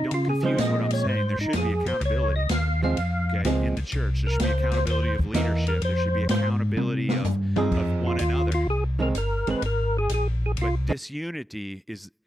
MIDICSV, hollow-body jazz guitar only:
0, 0, Header, 1, 2, 480
1, 0, Start_track
1, 0, Key_signature, -4, "minor"
1, 0, Tempo, 475813
1, 108, Time_signature, 4, 2, 24, 8
1, 11025, End_track
2, 0, Start_track
2, 0, Title_t, "Hollow-body jazz guitar"
2, 0, Program_c, 0, 26
2, 435, Note_on_c, 0, 53, 60
2, 443, Note_on_c, 0, 56, 65
2, 449, Note_on_c, 0, 60, 68
2, 1038, Note_off_c, 0, 53, 0
2, 1042, Note_off_c, 0, 56, 0
2, 1046, Note_off_c, 0, 60, 0
2, 2851, Note_on_c, 0, 53, 57
2, 2859, Note_on_c, 0, 56, 67
2, 2865, Note_on_c, 0, 60, 72
2, 2982, Note_off_c, 0, 53, 0
2, 2986, Note_off_c, 0, 56, 0
2, 2989, Note_off_c, 0, 60, 0
2, 3481, Note_on_c, 0, 53, 54
2, 3490, Note_on_c, 0, 56, 70
2, 3491, Note_on_c, 0, 60, 70
2, 3769, Note_off_c, 0, 53, 0
2, 3773, Note_off_c, 0, 56, 0
2, 3774, Note_off_c, 0, 60, 0
2, 5386, Note_on_c, 0, 52, 60
2, 5396, Note_on_c, 0, 63, 64
2, 5398, Note_on_c, 0, 58, 66
2, 5680, Note_off_c, 0, 52, 0
2, 5686, Note_off_c, 0, 63, 0
2, 5687, Note_off_c, 0, 58, 0
2, 7631, Note_on_c, 0, 53, 73
2, 7637, Note_on_c, 0, 63, 74
2, 7638, Note_on_c, 0, 60, 66
2, 7642, Note_on_c, 0, 68, 86
2, 8235, Note_off_c, 0, 53, 0
2, 8238, Note_off_c, 0, 60, 0
2, 8238, Note_off_c, 0, 63, 0
2, 8240, Note_off_c, 0, 68, 0
2, 9069, Note_on_c, 0, 51, 60
2, 9078, Note_on_c, 0, 56, 60
2, 9083, Note_on_c, 0, 60, 68
2, 9209, Note_off_c, 0, 51, 0
2, 9214, Note_off_c, 0, 56, 0
2, 9216, Note_off_c, 0, 60, 0
2, 9559, Note_on_c, 0, 51, 53
2, 9560, Note_on_c, 0, 56, 53
2, 9565, Note_on_c, 0, 60, 62
2, 9694, Note_off_c, 0, 51, 0
2, 9694, Note_off_c, 0, 56, 0
2, 9697, Note_off_c, 0, 60, 0
2, 10988, Note_on_c, 0, 51, 73
2, 11025, Note_off_c, 0, 51, 0
2, 11025, End_track
0, 0, End_of_file